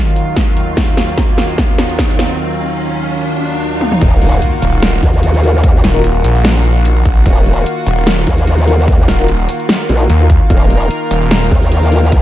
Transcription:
Already playing: D#2 D#3 F#3 F4, riser
0.16 closed hi-hat
0.37 kick, snare, closed hi-hat
0.57 closed hi-hat
0.77 kick, snare, closed hi-hat
0.97 snare, closed hi-hat
1.08 shaker
1.18 kick, snare, closed hi-hat
1.38 snare, closed hi-hat
1.49 shaker
1.58 kick, snare, closed hi-hat
1.78 snare, closed hi-hat
1.89 shaker
1.99 kick, snare, closed hi-hat
2.10 shaker
2.19 snare, closed hi-hat
3.81 high tom
3.92 mid tom
4.01 D#1 D#3 A#3 F4 F#4, kick, closed hi-hat, crash, impact
4.22 closed hi-hat
4.33 shaker
4.42 closed hi-hat
4.62 D#1, open hi-hat
4.73 shaker
4.83 snare, closed hi-hat
5.03 D#2, kick, closed hi-hat
5.14 shaker
5.23 closed hi-hat
5.34 shaker
5.43 D#4 F4 F#4 A#4, closed hi-hat
5.64 kick, closed hi-hat
5.84 D#1, kick, snare, closed hi-hat
5.95 D#4 F4 F#4 A#4, shaker
6.04 closed hi-hat
6.24 A#1, open hi-hat
6.35 shaker
6.45 snare, closed hi-hat
6.65 closed hi-hat
6.85 closed hi-hat
7.05 A#1, kick, closed hi-hat
7.26 D#1, kick, closed hi-hat
7.46 closed hi-hat
7.57 shaker
7.66 closed hi-hat
7.87 D#1, open hi-hat
7.97 shaker
8.07 snare, closed hi-hat
8.27 D#2, kick, closed hi-hat
8.38 shaker
8.47 closed hi-hat
8.58 shaker
8.68 D#4 F4 F#4 A#4, closed hi-hat
8.88 kick, closed hi-hat
9.08 D#1, kick, snare, closed hi-hat
9.19 D#4 F4 F#4 A#4, shaker
9.28 closed hi-hat
9.49 open hi-hat
9.60 shaker
9.69 snare, closed hi-hat
9.89 A#1, closed hi-hat
10.00 D#4 F4 F#4 A#4
10.10 D#2, closed hi-hat
10.20 D#4 F4 F#4 A#4
10.30 kick, closed hi-hat
10.50 D#1 A#4, kick, closed hi-hat
10.70 closed hi-hat
10.81 shaker
10.91 closed hi-hat
11.11 D#1, open hi-hat
11.22 shaker
11.31 snare, closed hi-hat
11.51 D#2, kick, closed hi-hat
11.62 shaker
11.72 closed hi-hat
11.82 shaker
11.92 D#4 F4 F#4 A#4, closed hi-hat
12.12 kick, closed hi-hat

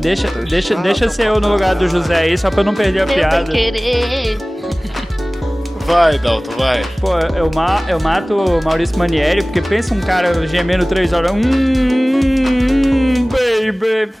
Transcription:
Already playing: E1 D4 F#4 G4 B4
0.03 finger snap, open hi-hat
0.18 B1 D4 E4 G4 B4, closed hi-hat
0.26 A4, clap, closed hi-hat
0.41 closed hi-hat
0.50 E1 A4, open hi-hat
0.65 D4 E4 G4 A4 B4, closed hi-hat
0.88 D4 E4 G4 D5
0.96 E1 E4, kick, open hi-hat
1.12 closed hi-hat
1.20 clap
1.35 A1, closed hi-hat
1.43 D4 E4 G4 A4, open hi-hat
1.59 finger snap, closed hi-hat
1.67 A1 D4 E4 G4 A4
1.90 finger snap, open hi-hat
2.05 E2 D4 E4 G4 A4, kick, clap, closed hi-hat
2.14 A4, clap, closed hi-hat
2.29 A4, closed hi-hat
2.37 A1 G4, open hi-hat
2.52 D4 E4 G4 A4, kick, closed hi-hat
2.76 clap, open hi-hat
2.84 A1 D4 E4 G4 A4, kick, open hi-hat
2.99 D4 E4 G4 A4, closed hi-hat
3.07 clap
3.23 F#1, closed hi-hat
3.31 C#4 E4 F#4 A4 C#5, open hi-hat
3.46 finger snap, closed hi-hat
3.54 F#1 C#4 E4 F#4 A4, kick
3.78 finger snap, open hi-hat
3.93 C#2 C#4 E4 F#4 A4 B4, closed hi-hat
4.01 A4, clap, closed hi-hat
4.16 closed hi-hat
4.25 F#1 A4, open hi-hat
4.40 C#4 E4 F#4 A4, closed hi-hat
4.63 C#4 E4 F#4 C#5
4.72 F#1, kick, open hi-hat
4.87 closed hi-hat
4.95 clap
5.10 F#1 A4, closed hi-hat
5.18 C#4 E4 F#4 A4, open hi-hat
5.34 F#4, finger snap, closed hi-hat
5.42 B1 A3 C#4 D4 A4 B4
5.65 finger snap, open hi-hat
5.80 F#1 C#4 D4 A4 B4, kick, clap, closed hi-hat
5.89 F#4, clap, closed hi-hat
6.04 closed hi-hat
6.12 B1 E4, open hi-hat
6.27 C#4 D4 E4 A4 B4, kick, closed hi-hat
6.51 clap, open hi-hat
6.59 B1 E4, kick, open hi-hat
6.74 C#4 D4 E4 A4 B4, closed hi-hat
6.83 clap
6.98 B1, closed hi-hat
7.06 open hi-hat
7.21 finger snap, closed hi-hat
7.29 E1 B3 D4 E4 F#4 G4 B4, kick
7.53 finger snap, open hi-hat
7.68 B1 D4 E4 G4 B4, closed hi-hat
7.76 A4, clap, closed hi-hat
7.91 closed hi-hat
8.00 E1 A4, open hi-hat
8.15 D4 E4 G4 A4 B4, closed hi-hat
8.38 D4 E4 G4 D5
8.47 E1 E4, kick, open hi-hat
8.62 closed hi-hat
8.70 clap
8.85 A1, closed hi-hat
8.93 D4 E4 G4 A4, open hi-hat
9.09 finger snap, closed hi-hat
9.17 A1 D4 E4 G4 A4
9.40 finger snap, open hi-hat
9.55 E2 D4 E4 G4 A4, kick, clap, closed hi-hat
9.64 A4, clap, closed hi-hat
9.79 A4, closed hi-hat
9.87 A1 G4, open hi-hat
10.02 D4 E4 G4 A4, kick, closed hi-hat
10.26 clap, open hi-hat
10.34 A1 D4 E4 G4 A4, kick, open hi-hat
10.49 D4 E4 G4 A4, closed hi-hat
10.58 clap
10.73 F#1, closed hi-hat
10.81 A3 C#4 E4 F#4 A4, open hi-hat
10.96 finger snap, closed hi-hat
11.04 F#1 C#4 E4 F#4 A4, kick
11.28 finger snap, open hi-hat
11.43 C#2 C#4 E4 F#4 A4 B4, closed hi-hat
11.51 A4, clap, closed hi-hat
11.66 closed hi-hat
11.75 F#1 A4, open hi-hat
11.90 C#4 E4 F#4 A4, closed hi-hat
12.13 C#4 E4 F#4 C#5
12.22 F#1, kick, open hi-hat
12.37 closed hi-hat
12.45 clap
12.60 F#1 A4, closed hi-hat
12.68 C#4 E4 F#4 A4, open hi-hat
12.84 F#4, finger snap, closed hi-hat
12.92 B1 D3 C#4 D4 A4 B4 C#5
13.15 finger snap, open hi-hat
13.30 F#1 C#4 D4 A4 B4, kick, clap, closed hi-hat

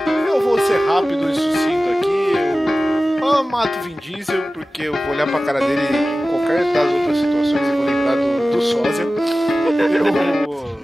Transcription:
0.06 D#4 F4 G4 C#5
0.25 G4
0.40 muted clean electric guitar stroke
0.57 F4 G4 D#5
0.72 F4 G4 C#5
1.04 C#4, muted clean electric guitar stroke
1.23 muted clean electric guitar stroke
1.36 D#4, muted clean electric guitar stroke
1.54 F4 G4 D#5
1.69 F4, muted clean electric guitar stroke
1.88 muted clean electric guitar stroke
2.01 G4, muted clean electric guitar stroke
2.34 F4 G4 C#5
2.52 D#4, muted clean electric guitar stroke
2.67 F4 G4 C#5
3.18 muted clean electric guitar stroke
3.32 muted clean electric guitar stroke
3.50 muted clean electric guitar stroke
3.65 F4 G4 D#5
3.82 muted clean electric guitar stroke
3.97 muted clean electric guitar stroke
4.14 muted clean electric guitar stroke
4.29 F4 G4 C#5
4.47 muted clean electric guitar stroke
4.61 muted clean electric guitar stroke
4.80 muted clean electric guitar stroke
4.93 F4 G4 D#5
5.13 F4 G4 D#5
5.26 D4 G#4 C#5
5.59 C#4, muted clean electric guitar stroke
5.77 D4 G#4 D5
5.92 C#4 D4 G4 C5
6.05 D4 G#4 C#5
6.24 E4, muted clean electric guitar stroke
6.43 muted clean electric guitar stroke
6.58 F4, muted clean electric guitar stroke
6.75 D4 G#4 D5
6.91 muted clean electric guitar stroke
7.08 D4, muted clean electric guitar stroke
7.23 muted clean electric guitar stroke
7.55 C#4 D4 G#4 C#5
7.73 muted clean electric guitar stroke
7.88 G#4 C#5
8.38 A#3, muted clean electric guitar stroke
8.53 muted clean electric guitar stroke
8.71 muted clean electric guitar stroke
8.84 G#3 D4 G#4 D5
9.02 muted clean electric guitar stroke
9.17 E4, muted clean electric guitar stroke
9.49 D4 G#4 C#5
9.68 D4, muted clean electric guitar stroke
9.81 muted clean electric guitar stroke
10.00 muted clean electric guitar stroke
10.14 C#4 D4 G#4 D5
10.33 D4 G#4 D5

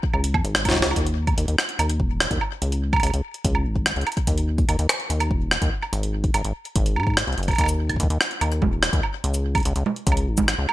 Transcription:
0.03 kick
0.14 C#2, high woodblock
0.24 closed hi-hat
0.34 F2, kick, high woodblock
0.44 G#1, closed hi-hat
0.55 cross-stick
0.65 kick, snare, closed hi-hat, high woodblock
0.70 kick, snare
0.74 kick, snare
0.76 snare
0.81 kick, snare
0.86 C#2
0.91 high woodblock
0.96 D#2, kick, closed hi-hat
1.07 closed hi-hat
1.27 kick, closed hi-hat, high woodblock
1.38 D#2, closed hi-hat
1.48 D#2, closed hi-hat
1.58 cross-stick
1.69 closed hi-hat
1.79 D#2, closed hi-hat, high woodblock
1.90 closed hi-hat
2.00 D#1, kick
2.20 cross-stick, closed hi-hat
2.31 D#2, kick, closed hi-hat
2.41 high woodblock
2.62 C#2, closed hi-hat
2.72 closed hi-hat
2.93 kick, closed hi-hat, high woodblock
2.96 closed hi-hat, high woodblock
3.00 C#2, closed hi-hat, high woodblock
3.03 closed hi-hat, high woodblock
3.07 high woodblock
3.10 C#2, closed hi-hat, high woodblock
3.34 closed hi-hat
3.45 C#2, kick, closed hi-hat
3.55 high woodblock
3.65 G#1
3.76 kick
3.86 cross-stick, closed hi-hat
3.96 C#2, closed hi-hat
4.01 closed hi-hat
4.07 closed hi-hat, high woodblock
4.12 closed hi-hat
4.17 kick, closed hi-hat
4.27 D#2, kick, closed hi-hat
4.38 closed hi-hat
4.58 kick, closed hi-hat
4.69 D#2, closed hi-hat, high woodblock
4.79 D#2, closed hi-hat
4.89 cross-stick
5.00 closed hi-hat
5.10 D#2, closed hi-hat
5.20 closed hi-hat, high woodblock
5.31 D#1, kick
5.51 cross-stick
5.62 D#2, kick, closed hi-hat
5.82 high woodblock
5.93 G#1, closed hi-hat
6.03 closed hi-hat
6.24 kick, closed hi-hat
6.34 G#1, closed hi-hat, high woodblock
6.45 G#1, closed hi-hat
6.65 closed hi-hat
6.76 G#1, kick, closed hi-hat
6.86 closed hi-hat
6.96 G#2, high woodblock
7.00 high woodblock
7.03 kick, high woodblock
7.07 high woodblock
7.10 high woodblock
7.14 cross-stick, closed hi-hat, high woodblock
7.27 C2, closed hi-hat
7.33 closed hi-hat
7.38 F#1, closed hi-hat
7.43 closed hi-hat
7.48 kick, closed hi-hat, high woodblock
7.51 closed hi-hat, high woodblock
7.53 closed hi-hat, high woodblock
7.56 D#2, kick, closed hi-hat, high woodblock
7.58 high woodblock
7.61 closed hi-hat, high woodblock
7.64 closed hi-hat, high woodblock
7.66 closed hi-hat, cabasa, high woodblock
7.89 kick, closed hi-hat, high woodblock
7.96 D#2, kick, closed hi-hat
8.03 kick
8.10 D#2, closed hi-hat
8.21 cross-stick
8.31 closed hi-hat
8.41 D#2, closed hi-hat, high woodblock
8.52 closed hi-hat
8.62 D#1, kick, low conga
8.83 cross-stick, closed hi-hat
8.93 D#2, kick, closed hi-hat
9.03 high woodblock
9.24 C#2, closed hi-hat
9.34 closed hi-hat, cabasa
9.55 kick, closed hi-hat, high woodblock
9.58 closed hi-hat
9.60 closed hi-hat
9.63 C#2, closed hi-hat
9.65 closed hi-hat
9.76 C#2, closed hi-hat
9.86 low conga
9.96 closed hi-hat
10.07 C#2, kick, closed hi-hat
10.12 high woodblock
10.17 closed hi-hat
10.27 G#1
10.38 kick, low conga, cabasa
10.48 cross-stick, closed hi-hat
10.58 C#2
10.69 high woodblock

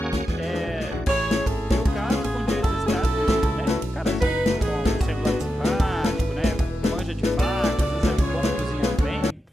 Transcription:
Already playing: D#2 F#3 A#3 C#4 F#4 G#4 A#4 C#5
0.12 A#3 C#4 F#4 C#5, kick, snare, closed hi-hat
0.28 E2 E3 G#3 D4 E4 F#4 G#4 B4 D5, kick, snare
0.41 snare
0.51 G#3 D4 E4 B4, snare
0.67 B1, mid tom
0.80 snare
0.90 A#1 G#3 D4 E4 F#4, floor tom
1.06 A1 A2 E4 G#4 C#5, kick, crash
1.31 A3 C#4 E4 G#4 C#5, snare, ride
1.45 G#1 C#4 E4 A4, kick, ride
1.69 B1 A3 C#4 E4 G#4 C#5, kick, snare, ride
1.85 C#2 C#3 B3 F4 G#4, kick, ride
2.09 B3 C#4 F4 G#4 C#5, snare, ride
2.23 A1 G#4, ride
2.46 G1 B3 C#4 F4 G#4 C#5, snare, ride
2.61 F#1 C#4 E4 A4, kick, ride
2.86 A3 C#4 E4 F#4 A4 C#5, snare, ride
3.03 B1, kick, ride
3.27 A1 A3 C#4 E4 F#4 E5, kick, snare, ride
3.43 C#2, kick, ride
3.66 A3 C#4 E4 F#4 B4, snare, ride
3.82 B1, ride
4.06 G1 A3 C#4 E4 F#4 E5, snare, ride
4.20 F#1 D#4 B4, kick, ride
4.46 A3 B3 D#4 F#4 B4, snare, ride
4.59 A1 B3 D#4 G#4, kick, ride
4.85 G#1 A3 B3 D#4 F#4 A4, kick, snare, ride
4.99 G#1 G#2 B3 D4 F#4, kick, ride
5.25 G#3 B3 D4 F#4 B4, snare, ride
5.39 D2 A4, ride
5.63 G#3 B3 D4 F#4 B4, snare, ride
5.79 E1 E3 C#4 E4 A4, kick, ride
6.03 C#4 E4 A4 B4, snare, ride
6.19 G#1, kick, ride
6.43 F#1 C#4 E4 G#4, kick, snare, ride
6.59 E1 E3, kick, ride
6.83 G#3 B3 D4 E4 B4, snare, ride
6.98 G#1, ride
7.23 G#3 B3 D4 E4 B4, snare, ride
7.39 B1 B2 F#3 A3 B3 C#4 F#4 A4 D5, kick, ride
7.45 D4
7.64 A3 B3 D4 F#4 B4, snare, ride
7.79 C#2 F#4 A4 D5, kick, ride
8.03 D2 A3 B3 D4 F#4 B4, kick, snare, ride
8.18 C#2 C#3 E3 G#3 B3 C#4 F4 G#4 C#5, kick, ride
8.25 F3
8.43 G#3 B3 C#4 F4 B4, snare, ride
8.58 B1, ride
8.82 G#3 B3 C#4 F4 B4, snare, ride
8.98 D2 D3 F#3 A3 C#4 F#4 A4, kick, ride
9.22 A3 C#4 D4 F#4 C#5, snare, ride

